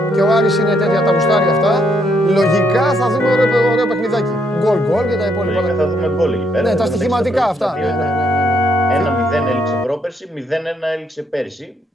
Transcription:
0, 0, Header, 1, 5, 480
1, 0, Start_track
1, 0, Key_signature, 6, "major"
1, 0, Tempo, 773196
1, 58, Time_signature, 3, 2, 24, 8
1, 1499, Tempo, 811908
1, 2459, Tempo, 923077
1, 4379, Tempo, 839161
1, 5589, End_track
2, 0, Start_track
2, 0, Title_t, "Clarinet"
2, 0, Program_c, 0, 71
2, 65, Note_on_c, 0, 70, 63
2, 532, Note_on_c, 0, 73, 65
2, 542, Note_off_c, 0, 70, 0
2, 1257, Note_off_c, 0, 73, 0
2, 1492, Note_on_c, 0, 75, 77
2, 1725, Note_on_c, 0, 73, 62
2, 1734, Note_off_c, 0, 75, 0
2, 1956, Note_off_c, 0, 73, 0
2, 1960, Note_on_c, 0, 71, 69
2, 2445, Note_off_c, 0, 71, 0
2, 2458, Note_on_c, 0, 68, 49
2, 2931, Note_on_c, 0, 71, 51
2, 2939, Note_off_c, 0, 68, 0
2, 3408, Note_on_c, 0, 70, 36
2, 3416, Note_off_c, 0, 71, 0
2, 3898, Note_off_c, 0, 70, 0
2, 4378, Note_on_c, 0, 78, 62
2, 5108, Note_on_c, 0, 77, 55
2, 5116, Note_off_c, 0, 78, 0
2, 5340, Note_off_c, 0, 77, 0
2, 5344, Note_on_c, 0, 75, 54
2, 5589, Note_off_c, 0, 75, 0
2, 5589, End_track
3, 0, Start_track
3, 0, Title_t, "Clarinet"
3, 0, Program_c, 1, 71
3, 0, Note_on_c, 1, 66, 40
3, 67, Note_on_c, 1, 67, 49
3, 76, Note_off_c, 1, 66, 0
3, 300, Note_off_c, 1, 67, 0
3, 304, Note_on_c, 1, 68, 51
3, 533, Note_on_c, 1, 70, 52
3, 542, Note_off_c, 1, 68, 0
3, 774, Note_on_c, 1, 67, 50
3, 784, Note_off_c, 1, 70, 0
3, 1016, Note_off_c, 1, 67, 0
3, 1020, Note_on_c, 1, 67, 46
3, 1502, Note_on_c, 1, 66, 51
3, 1511, Note_off_c, 1, 67, 0
3, 1964, Note_on_c, 1, 63, 45
3, 1973, Note_off_c, 1, 66, 0
3, 2138, Note_off_c, 1, 63, 0
3, 2210, Note_on_c, 1, 63, 44
3, 2457, Note_on_c, 1, 65, 38
3, 2465, Note_off_c, 1, 63, 0
3, 2760, Note_off_c, 1, 65, 0
3, 2926, Note_on_c, 1, 66, 32
3, 4180, Note_off_c, 1, 66, 0
3, 4381, Note_on_c, 1, 66, 41
3, 5589, Note_off_c, 1, 66, 0
3, 5589, End_track
4, 0, Start_track
4, 0, Title_t, "Tenor saxophone"
4, 0, Program_c, 2, 66
4, 60, Note_on_c, 2, 55, 42
4, 536, Note_on_c, 2, 58, 48
4, 545, Note_off_c, 2, 55, 0
4, 1012, Note_off_c, 2, 58, 0
4, 1015, Note_on_c, 2, 56, 54
4, 1256, Note_on_c, 2, 55, 48
4, 1265, Note_off_c, 2, 56, 0
4, 1493, Note_on_c, 2, 54, 45
4, 1502, Note_off_c, 2, 55, 0
4, 1963, Note_on_c, 2, 56, 41
4, 1972, Note_off_c, 2, 54, 0
4, 2287, Note_off_c, 2, 56, 0
4, 2459, Note_on_c, 2, 56, 39
4, 2923, Note_on_c, 2, 54, 31
4, 2931, Note_off_c, 2, 56, 0
4, 4199, Note_off_c, 2, 54, 0
4, 4374, Note_on_c, 2, 58, 41
4, 5589, Note_off_c, 2, 58, 0
4, 5589, End_track
5, 0, Start_track
5, 0, Title_t, "Bass clarinet"
5, 0, Program_c, 3, 71
5, 0, Note_on_c, 3, 51, 41
5, 1472, Note_off_c, 3, 51, 0
5, 1495, Note_on_c, 3, 46, 54
5, 1956, Note_off_c, 3, 46, 0
5, 1967, Note_on_c, 3, 47, 44
5, 2282, Note_off_c, 3, 47, 0
5, 2458, Note_on_c, 3, 49, 39
5, 2906, Note_off_c, 3, 49, 0
5, 2923, Note_on_c, 3, 42, 37
5, 4178, Note_off_c, 3, 42, 0
5, 4373, Note_on_c, 3, 42, 47
5, 5347, Note_on_c, 3, 44, 39
5, 5355, Note_off_c, 3, 42, 0
5, 5589, Note_off_c, 3, 44, 0
5, 5589, End_track
0, 0, End_of_file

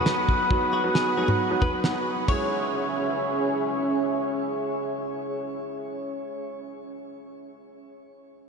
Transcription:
0, 0, Header, 1, 6, 480
1, 0, Start_track
1, 0, Key_signature, 4, "minor"
1, 0, Tempo, 444444
1, 546, Time_signature, 4, 2, 24, 8
1, 9158, End_track
2, 0, Start_track
2, 0, Title_t, "Analog synth pad"
2, 0, Program_c, 0, 89
2, 0, Note_on_c, 0, 71, 81
2, 0, Note_on_c, 0, 78, 71
2, 0, Note_on_c, 0, 87, 85
2, 2423, Note_off_c, 0, 71, 0
2, 2428, Note_off_c, 0, 78, 0
2, 2429, Note_off_c, 0, 87, 0
2, 2468, Note_on_c, 0, 61, 75
2, 2469, Note_on_c, 0, 68, 68
2, 2469, Note_on_c, 0, 76, 82
2, 7128, Note_off_c, 0, 61, 0
2, 7128, Note_off_c, 0, 68, 0
2, 7129, Note_off_c, 0, 76, 0
2, 9158, End_track
3, 0, Start_track
3, 0, Title_t, "Melodica"
3, 0, Program_c, 1, 22
3, 0, Note_on_c, 1, 71, 116
3, 1943, Note_off_c, 1, 71, 0
3, 2466, Note_on_c, 1, 73, 95
3, 7127, Note_off_c, 1, 73, 0
3, 9158, End_track
4, 0, Start_track
4, 0, Title_t, "Clean electric guitar"
4, 0, Program_c, 2, 27
4, 0, Note_on_c, 2, 66, 73
4, 165, Note_off_c, 2, 66, 0
4, 788, Note_on_c, 2, 66, 71
4, 885, Note_off_c, 2, 66, 0
4, 1025, Note_on_c, 2, 68, 69
4, 1222, Note_off_c, 2, 68, 0
4, 1266, Note_on_c, 2, 68, 71
4, 1364, Note_off_c, 2, 68, 0
4, 1746, Note_on_c, 2, 71, 74
4, 2085, Note_off_c, 2, 71, 0
4, 2466, Note_on_c, 2, 73, 73
4, 3863, Note_off_c, 2, 73, 0
4, 9158, End_track
5, 0, Start_track
5, 0, Title_t, "Grand piano"
5, 0, Program_c, 3, 0
5, 67, Note_on_c, 3, 59, 66
5, 67, Note_on_c, 3, 63, 65
5, 68, Note_on_c, 3, 54, 70
5, 68, Note_on_c, 3, 66, 78
5, 480, Note_off_c, 3, 54, 0
5, 480, Note_off_c, 3, 59, 0
5, 480, Note_off_c, 3, 63, 0
5, 480, Note_off_c, 3, 66, 0
5, 547, Note_on_c, 3, 59, 77
5, 547, Note_on_c, 3, 63, 79
5, 547, Note_on_c, 3, 66, 91
5, 548, Note_on_c, 3, 54, 86
5, 857, Note_off_c, 3, 54, 0
5, 857, Note_off_c, 3, 59, 0
5, 857, Note_off_c, 3, 63, 0
5, 857, Note_off_c, 3, 66, 0
5, 908, Note_on_c, 3, 54, 83
5, 908, Note_on_c, 3, 59, 76
5, 908, Note_on_c, 3, 63, 73
5, 908, Note_on_c, 3, 66, 91
5, 1217, Note_off_c, 3, 54, 0
5, 1217, Note_off_c, 3, 59, 0
5, 1217, Note_off_c, 3, 63, 0
5, 1217, Note_off_c, 3, 66, 0
5, 1267, Note_on_c, 3, 54, 84
5, 1267, Note_on_c, 3, 59, 78
5, 1267, Note_on_c, 3, 63, 76
5, 1267, Note_on_c, 3, 66, 89
5, 1577, Note_off_c, 3, 54, 0
5, 1577, Note_off_c, 3, 59, 0
5, 1577, Note_off_c, 3, 63, 0
5, 1577, Note_off_c, 3, 66, 0
5, 1626, Note_on_c, 3, 59, 75
5, 1627, Note_on_c, 3, 54, 81
5, 1627, Note_on_c, 3, 63, 76
5, 1627, Note_on_c, 3, 66, 91
5, 1936, Note_off_c, 3, 59, 0
5, 1937, Note_off_c, 3, 54, 0
5, 1937, Note_off_c, 3, 63, 0
5, 1937, Note_off_c, 3, 66, 0
5, 1985, Note_on_c, 3, 54, 82
5, 1985, Note_on_c, 3, 59, 74
5, 1985, Note_on_c, 3, 63, 77
5, 1985, Note_on_c, 3, 66, 89
5, 2399, Note_off_c, 3, 54, 0
5, 2399, Note_off_c, 3, 59, 0
5, 2399, Note_off_c, 3, 63, 0
5, 2399, Note_off_c, 3, 66, 0
5, 2445, Note_on_c, 3, 56, 79
5, 2459, Note_on_c, 3, 61, 70
5, 2473, Note_on_c, 3, 64, 71
5, 2488, Note_on_c, 3, 68, 84
5, 7753, Note_off_c, 3, 56, 0
5, 7768, Note_off_c, 3, 61, 0
5, 7782, Note_off_c, 3, 64, 0
5, 7796, Note_off_c, 3, 68, 0
5, 9158, End_track
6, 0, Start_track
6, 0, Title_t, "Drums"
6, 65, Note_on_c, 9, 38, 101
6, 173, Note_off_c, 9, 38, 0
6, 308, Note_on_c, 9, 36, 79
6, 416, Note_off_c, 9, 36, 0
6, 546, Note_on_c, 9, 36, 105
6, 654, Note_off_c, 9, 36, 0
6, 1027, Note_on_c, 9, 38, 100
6, 1135, Note_off_c, 9, 38, 0
6, 1384, Note_on_c, 9, 47, 90
6, 1492, Note_off_c, 9, 47, 0
6, 1747, Note_on_c, 9, 36, 91
6, 1749, Note_on_c, 9, 45, 80
6, 1855, Note_off_c, 9, 36, 0
6, 1857, Note_off_c, 9, 45, 0
6, 1986, Note_on_c, 9, 38, 100
6, 2094, Note_off_c, 9, 38, 0
6, 2466, Note_on_c, 9, 36, 97
6, 2466, Note_on_c, 9, 51, 80
6, 2574, Note_off_c, 9, 36, 0
6, 2574, Note_off_c, 9, 51, 0
6, 9158, End_track
0, 0, End_of_file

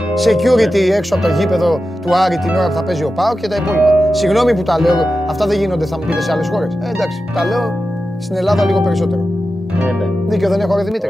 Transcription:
0, 0, Header, 1, 2, 480
1, 0, Start_track
1, 0, Tempo, 826446
1, 722, Time_signature, 6, 3, 24, 8
1, 1202, Tempo, 809717
1, 3602, Tempo, 824176
1, 6396, End_track
2, 0, Start_track
2, 0, Title_t, "Harp"
2, 0, Program_c, 0, 46
2, 0, Note_on_c, 0, 41, 50
2, 0, Note_on_c, 0, 56, 39
2, 0, Note_on_c, 0, 60, 42
2, 0, Note_on_c, 0, 63, 39
2, 0, Note_on_c, 0, 72, 74
2, 0, Note_on_c, 0, 77, 79
2, 0, Note_on_c, 0, 80, 72
2, 545, Note_off_c, 0, 80, 0
2, 658, Note_on_c, 0, 42, 59
2, 660, Note_off_c, 0, 56, 0
2, 667, Note_on_c, 0, 56, 46
2, 682, Note_on_c, 0, 58, 46
2, 703, Note_on_c, 0, 61, 45
2, 709, Note_off_c, 0, 41, 0
2, 713, Note_on_c, 0, 76, 80
2, 727, Note_off_c, 0, 60, 0
2, 732, Note_off_c, 0, 63, 0
2, 736, Note_off_c, 0, 77, 0
2, 740, Note_off_c, 0, 72, 0
2, 1205, Note_on_c, 0, 78, 78
2, 1373, Note_off_c, 0, 42, 0
2, 1380, Note_on_c, 0, 42, 52
2, 1391, Note_off_c, 0, 56, 0
2, 1398, Note_on_c, 0, 56, 45
2, 1402, Note_off_c, 0, 58, 0
2, 1410, Note_on_c, 0, 58, 43
2, 1423, Note_off_c, 0, 61, 0
2, 1430, Note_on_c, 0, 61, 45
2, 1440, Note_off_c, 0, 76, 0
2, 1448, Note_on_c, 0, 76, 84
2, 2086, Note_on_c, 0, 39, 62
2, 2101, Note_on_c, 0, 54, 53
2, 2110, Note_off_c, 0, 58, 0
2, 2117, Note_on_c, 0, 58, 51
2, 2126, Note_off_c, 0, 61, 0
2, 2133, Note_on_c, 0, 61, 54
2, 2146, Note_off_c, 0, 42, 0
2, 2152, Note_on_c, 0, 75, 98
2, 2155, Note_off_c, 0, 56, 0
2, 2179, Note_off_c, 0, 76, 0
2, 2803, Note_off_c, 0, 39, 0
2, 2810, Note_on_c, 0, 39, 59
2, 2820, Note_off_c, 0, 54, 0
2, 2827, Note_on_c, 0, 54, 45
2, 2830, Note_off_c, 0, 58, 0
2, 2837, Note_on_c, 0, 58, 44
2, 2851, Note_off_c, 0, 61, 0
2, 2858, Note_on_c, 0, 61, 47
2, 2866, Note_off_c, 0, 78, 0
2, 2874, Note_on_c, 0, 78, 96
2, 3544, Note_on_c, 0, 46, 66
2, 3561, Note_on_c, 0, 53, 54
2, 3577, Note_on_c, 0, 60, 55
2, 3585, Note_off_c, 0, 39, 0
2, 3590, Note_on_c, 0, 62, 59
2, 3594, Note_off_c, 0, 54, 0
2, 3604, Note_on_c, 0, 80, 107
2, 3609, Note_off_c, 0, 61, 0
2, 3617, Note_off_c, 0, 75, 0
2, 3617, Note_off_c, 0, 78, 0
2, 4086, Note_on_c, 0, 82, 105
2, 4270, Note_off_c, 0, 46, 0
2, 4277, Note_on_c, 0, 46, 59
2, 4285, Note_off_c, 0, 53, 0
2, 4292, Note_on_c, 0, 53, 48
2, 4302, Note_off_c, 0, 60, 0
2, 4309, Note_on_c, 0, 60, 52
2, 4316, Note_off_c, 0, 62, 0
2, 4323, Note_on_c, 0, 62, 53
2, 4331, Note_off_c, 0, 80, 0
2, 4338, Note_on_c, 0, 80, 99
2, 4973, Note_on_c, 0, 43, 68
2, 4983, Note_off_c, 0, 53, 0
2, 4990, Note_on_c, 0, 53, 59
2, 4993, Note_off_c, 0, 58, 0
2, 5000, Note_on_c, 0, 58, 56
2, 5012, Note_off_c, 0, 62, 0
2, 5019, Note_on_c, 0, 62, 52
2, 5036, Note_off_c, 0, 46, 0
2, 5037, Note_on_c, 0, 79, 104
2, 5052, Note_off_c, 0, 60, 0
2, 5066, Note_off_c, 0, 80, 0
2, 5679, Note_off_c, 0, 43, 0
2, 5686, Note_on_c, 0, 43, 66
2, 5692, Note_off_c, 0, 53, 0
2, 5699, Note_on_c, 0, 53, 52
2, 5711, Note_off_c, 0, 58, 0
2, 5718, Note_on_c, 0, 58, 54
2, 5722, Note_off_c, 0, 62, 0
2, 5729, Note_on_c, 0, 62, 48
2, 5751, Note_on_c, 0, 70, 86
2, 6358, Note_off_c, 0, 82, 0
2, 6396, Note_off_c, 0, 43, 0
2, 6396, Note_off_c, 0, 53, 0
2, 6396, Note_off_c, 0, 58, 0
2, 6396, Note_off_c, 0, 62, 0
2, 6396, Note_off_c, 0, 70, 0
2, 6396, Note_off_c, 0, 79, 0
2, 6396, End_track
0, 0, End_of_file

